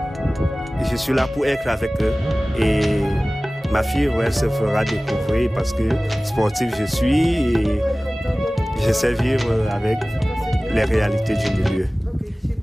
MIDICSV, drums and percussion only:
0, 0, Header, 1, 2, 480
1, 0, Start_track
1, 0, Key_signature, 4, "minor"
1, 0, Tempo, 410959
1, 417, Time_signature, 4, 2, 24, 8
1, 13751, End_track
2, 0, Start_track
2, 0, Title_t, "Drums"
2, 177, Note_on_c, 9, 42, 87
2, 294, Note_off_c, 9, 42, 0
2, 417, Note_on_c, 9, 42, 85
2, 534, Note_off_c, 9, 42, 0
2, 782, Note_on_c, 9, 42, 71
2, 899, Note_off_c, 9, 42, 0
2, 1139, Note_on_c, 9, 42, 68
2, 1256, Note_off_c, 9, 42, 0
2, 1376, Note_on_c, 9, 38, 91
2, 1377, Note_on_c, 9, 36, 106
2, 1493, Note_off_c, 9, 36, 0
2, 1493, Note_off_c, 9, 38, 0
2, 2337, Note_on_c, 9, 36, 110
2, 2453, Note_off_c, 9, 36, 0
2, 2697, Note_on_c, 9, 36, 90
2, 2814, Note_off_c, 9, 36, 0
2, 3057, Note_on_c, 9, 37, 98
2, 3058, Note_on_c, 9, 36, 90
2, 3174, Note_off_c, 9, 37, 0
2, 3175, Note_off_c, 9, 36, 0
2, 3297, Note_on_c, 9, 39, 116
2, 3413, Note_off_c, 9, 39, 0
2, 4017, Note_on_c, 9, 37, 101
2, 4134, Note_off_c, 9, 37, 0
2, 4257, Note_on_c, 9, 36, 112
2, 4374, Note_off_c, 9, 36, 0
2, 4618, Note_on_c, 9, 36, 91
2, 4734, Note_off_c, 9, 36, 0
2, 4978, Note_on_c, 9, 36, 88
2, 4978, Note_on_c, 9, 37, 98
2, 5095, Note_off_c, 9, 36, 0
2, 5095, Note_off_c, 9, 37, 0
2, 5097, Note_on_c, 9, 36, 100
2, 5214, Note_off_c, 9, 36, 0
2, 5697, Note_on_c, 9, 39, 118
2, 5814, Note_off_c, 9, 39, 0
2, 5937, Note_on_c, 9, 37, 101
2, 5937, Note_on_c, 9, 39, 70
2, 6054, Note_off_c, 9, 37, 0
2, 6054, Note_off_c, 9, 39, 0
2, 6177, Note_on_c, 9, 36, 109
2, 6294, Note_off_c, 9, 36, 0
2, 6537, Note_on_c, 9, 36, 93
2, 6654, Note_off_c, 9, 36, 0
2, 6897, Note_on_c, 9, 37, 97
2, 6898, Note_on_c, 9, 36, 92
2, 7014, Note_off_c, 9, 37, 0
2, 7015, Note_off_c, 9, 36, 0
2, 7136, Note_on_c, 9, 39, 112
2, 7253, Note_off_c, 9, 39, 0
2, 7856, Note_on_c, 9, 37, 101
2, 7973, Note_off_c, 9, 37, 0
2, 8096, Note_on_c, 9, 36, 108
2, 8213, Note_off_c, 9, 36, 0
2, 8457, Note_on_c, 9, 36, 90
2, 8574, Note_off_c, 9, 36, 0
2, 8817, Note_on_c, 9, 37, 97
2, 8818, Note_on_c, 9, 36, 93
2, 8934, Note_off_c, 9, 37, 0
2, 8935, Note_off_c, 9, 36, 0
2, 8936, Note_on_c, 9, 36, 100
2, 9053, Note_off_c, 9, 36, 0
2, 10017, Note_on_c, 9, 36, 107
2, 10017, Note_on_c, 9, 42, 89
2, 10133, Note_off_c, 9, 36, 0
2, 10134, Note_off_c, 9, 42, 0
2, 10261, Note_on_c, 9, 42, 85
2, 10377, Note_on_c, 9, 36, 90
2, 10378, Note_off_c, 9, 42, 0
2, 10383, Note_on_c, 9, 42, 70
2, 10494, Note_off_c, 9, 36, 0
2, 10500, Note_off_c, 9, 42, 0
2, 10737, Note_on_c, 9, 37, 100
2, 10738, Note_on_c, 9, 36, 91
2, 10739, Note_on_c, 9, 42, 73
2, 10854, Note_off_c, 9, 37, 0
2, 10855, Note_off_c, 9, 36, 0
2, 10856, Note_off_c, 9, 42, 0
2, 10976, Note_on_c, 9, 39, 113
2, 10976, Note_on_c, 9, 42, 91
2, 11093, Note_off_c, 9, 39, 0
2, 11093, Note_off_c, 9, 42, 0
2, 11342, Note_on_c, 9, 42, 80
2, 11459, Note_off_c, 9, 42, 0
2, 11697, Note_on_c, 9, 37, 101
2, 11698, Note_on_c, 9, 42, 91
2, 11813, Note_off_c, 9, 37, 0
2, 11814, Note_off_c, 9, 42, 0
2, 11937, Note_on_c, 9, 36, 111
2, 11937, Note_on_c, 9, 42, 86
2, 12053, Note_off_c, 9, 36, 0
2, 12054, Note_off_c, 9, 42, 0
2, 12297, Note_on_c, 9, 36, 91
2, 12302, Note_on_c, 9, 42, 74
2, 12414, Note_off_c, 9, 36, 0
2, 12419, Note_off_c, 9, 42, 0
2, 12657, Note_on_c, 9, 37, 97
2, 12658, Note_on_c, 9, 36, 91
2, 12659, Note_on_c, 9, 42, 74
2, 12774, Note_off_c, 9, 37, 0
2, 12775, Note_off_c, 9, 36, 0
2, 12776, Note_off_c, 9, 42, 0
2, 12776, Note_on_c, 9, 36, 100
2, 12893, Note_off_c, 9, 36, 0
2, 12896, Note_on_c, 9, 42, 81
2, 13013, Note_off_c, 9, 42, 0
2, 13263, Note_on_c, 9, 42, 77
2, 13377, Note_on_c, 9, 39, 120
2, 13379, Note_off_c, 9, 42, 0
2, 13379, Note_on_c, 9, 42, 82
2, 13494, Note_off_c, 9, 39, 0
2, 13496, Note_off_c, 9, 42, 0
2, 13497, Note_on_c, 9, 42, 72
2, 13614, Note_off_c, 9, 42, 0
2, 13616, Note_on_c, 9, 37, 100
2, 13616, Note_on_c, 9, 39, 72
2, 13733, Note_off_c, 9, 37, 0
2, 13733, Note_off_c, 9, 39, 0
2, 13751, End_track
0, 0, End_of_file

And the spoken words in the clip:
je suis là pour être avec eux. Et ma fibre, elle se fera découvrir parce que sportif je suis et je sais vivre avec les réalités du milieu.